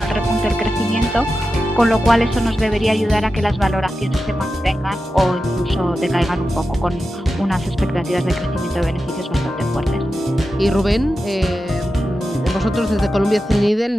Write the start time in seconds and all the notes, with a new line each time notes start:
Already playing: F1 D3 G3 A#3 D4 F4 A4 A#4 A5
0.00 clap
0.11 A#3 F4 G4 D5
0.23 G1 A#3 F4 G4 F5, open hi-hat, tambourine, low conga
0.37 muted clean electric guitar stroke, closed hi-hat, tambourine
0.49 muted clean electric guitar stroke, kick, closed hi-hat, tambourine, muted conga
0.64 G1, muted clean electric guitar stroke, snare
0.76 G2, open hi-hat, tambourine, muted conga
0.88 muted clean electric guitar stroke, closed hi-hat
1.01 muted clean electric guitar stroke, kick, snare, clap, closed hi-hat, tambourine, high conga
1.16 G1, muted clean electric guitar stroke
1.27 F1, open hi-hat, tambourine, high conga
1.41 F#1, muted clean electric guitar stroke, closed hi-hat, tambourine
1.53 G1 G3 A#3 D4 F4 G4 C5 D5, kick, closed hi-hat, tambourine, muted conga
1.79 A#3 F4 G4 F5, open hi-hat, tambourine, muted conga
1.93 A#1 A#3 F4 G4 F5, closed hi-hat, tambourine
2.05 F1, muted clean electric guitar stroke, kick, snare, clap, closed hi-hat, tambourine, high conga
2.19 A#3 F4 G4 D5
2.31 G1 A#3 F4 G4 F5, open hi-hat, tambourine, low conga
2.46 muted clean electric guitar stroke, closed hi-hat
2.57 muted clean electric guitar stroke, kick, closed hi-hat, tambourine, muted conga
2.72 G1, muted clean electric guitar stroke, snare, tambourine
2.84 G2, open hi-hat, tambourine, muted conga, low conga
2.97 muted clean electric guitar stroke, closed hi-hat
3.09 G2, muted clean electric guitar stroke, kick, snare, tambourine, high conga
3.23 G1, muted clean electric guitar stroke
3.35 mid tom, tambourine, high conga
3.49 B1, muted clean electric guitar stroke, floor tom
3.61 C2 C3 D#3 A#3 D4 D#4 G4 D5, kick, closed hi-hat, muted conga
3.88 A#3 D#4 G4 D#5, open hi-hat, muted conga
4.01 C3 A#3 D#4 G4 D#5, closed hi-hat
4.14 D#5, muted clean electric guitar stroke, kick, snare, clap, closed hi-hat, high conga
4.27 C2 A#3 D#4 G4 D5
4.39 A#3 D#4 G4 C5 D#5, open hi-hat, low conga
4.54 D#2, muted clean electric guitar stroke, closed hi-hat
4.65 C2, muted clean electric guitar stroke, kick, closed hi-hat, muted conga
4.80 muted clean electric guitar stroke
4.92 A#4, open hi-hat, muted conga
5.05 muted clean electric guitar stroke, closed hi-hat
5.18 C3 A#4, muted clean electric guitar stroke, kick, snare, clap, closed hi-hat, high conga
5.32 C5, muted clean electric guitar stroke
5.44 A#2 A#3 D#4 F4 G4 D5, open hi-hat, high conga
5.57 B1, muted clean electric guitar stroke, closed hi-hat, high conga
5.69 C2 E3 A#3 D4 E4 G4, kick, closed hi-hat, muted conga
5.73 D5
5.83 E4
5.95 A#3 E4 G4 E5, open hi-hat, muted conga
6.09 C3 A#3 E4 G4 E5, closed hi-hat
6.22 muted clean electric guitar stroke, kick, snare, clap, closed hi-hat, high conga
6.35 C2 A#3 E4 G4 D5
6.47 F1 D#3 G3 A#3 C4 D#4 F4 G4 A#4 F5, open hi-hat, low conga
6.61 muted clean electric guitar stroke, closed hi-hat
6.73 muted clean electric guitar stroke, kick, closed hi-hat, muted conga
6.88 muted clean electric guitar stroke, snare
7.00 open hi-hat, muted conga, low conga
7.13 muted clean electric guitar stroke, closed hi-hat
7.26 F2, muted clean electric guitar stroke, kick, snare, clap, closed hi-hat, high conga
7.40 muted clean electric guitar stroke
7.52 A#1, open hi-hat, high conga
7.65 B1, muted clean electric guitar stroke, closed hi-hat, high conga
7.77 C2 C3 D#3 A#3 D4 D#4 G4 D5, kick, closed hi-hat, muted conga
8.04 A#3 D#4 G4 D#5, open hi-hat, muted conga
8.17 C3 A#3 D#4 G4 D#5, closed hi-hat
8.30 D#5, muted clean electric guitar stroke, kick, snare, clap, closed hi-hat, high conga
8.44 C2 A#3 D#4 G4 D5
8.55 A#3 D#4 G4 C5 D#5, open hi-hat, low conga
8.70 D#2, muted clean electric guitar stroke, closed hi-hat
8.81 C2, muted clean electric guitar stroke, kick, closed hi-hat, muted conga
8.97 muted clean electric guitar stroke, snare
9.08 D#3 A#3 D4 A#4, open hi-hat, muted conga
9.21 muted clean electric guitar stroke, closed hi-hat
9.34 C3 A#4, muted clean electric guitar stroke, kick, snare, clap, closed hi-hat, high conga
9.48 C5, muted clean electric guitar stroke
9.60 A#2 F4, open hi-hat, high conga
9.74 B1, muted clean electric guitar stroke, closed hi-hat, high conga
9.86 C2 C3 E3 A#3 C4 D4 E4 G4 A#4 D5, kick, closed hi-hat
10.01 E4
10.12 C4 E4 G4 A#4 E5, open hi-hat, muted conga
10.26 C3 C4 E4 A#4 E5, closed hi-hat
10.38 muted clean electric guitar stroke, kick, snare, clap, closed hi-hat, high conga
10.51 C2 C4 E4 A#4 D5
10.64 F1 D#3 G3 A#3 D#4 F4 G4 A#4 F5, open hi-hat, low conga
10.77 muted clean electric guitar stroke, closed hi-hat
10.90 muted clean electric guitar stroke, kick, closed hi-hat, muted conga
11.04 muted clean electric guitar stroke
11.16 open hi-hat, muted conga, low conga
11.29 muted clean electric guitar stroke, closed hi-hat
11.41 F2 F5, muted clean electric guitar stroke, kick, snare, clap, closed hi-hat, high conga
11.55 muted clean electric guitar stroke
11.68 A#1 D#5, open hi-hat, high conga
11.82 B1, muted clean electric guitar stroke, closed hi-hat, high conga
11.94 C2 C3 D#3 A#3 D4 D#4 G4 D5, kick, closed hi-hat, muted conga
12.20 A#3 D#4 G4 C5 D#5, open hi-hat, muted conga
12.33 C3 A#3 D#4 G4 D#5, closed hi-hat
12.46 C5, muted clean electric guitar stroke, kick, snare, clap, closed hi-hat, high conga
12.60 C2 A#3 D#4 G4 D5 F5
12.72 D#3 A#3 D4 D#4 G4 D#5, open hi-hat, low conga
12.87 D#2, muted clean electric guitar stroke, closed hi-hat
12.98 C2 G5, muted clean electric guitar stroke, kick, closed hi-hat, muted conga
13.13 F5, muted clean electric guitar stroke
13.25 G5, open hi-hat, muted conga
13.38 muted clean electric guitar stroke, closed hi-hat
13.50 C3, muted clean electric guitar stroke, kick, snare, clap, closed hi-hat, high conga
13.64 muted clean electric guitar stroke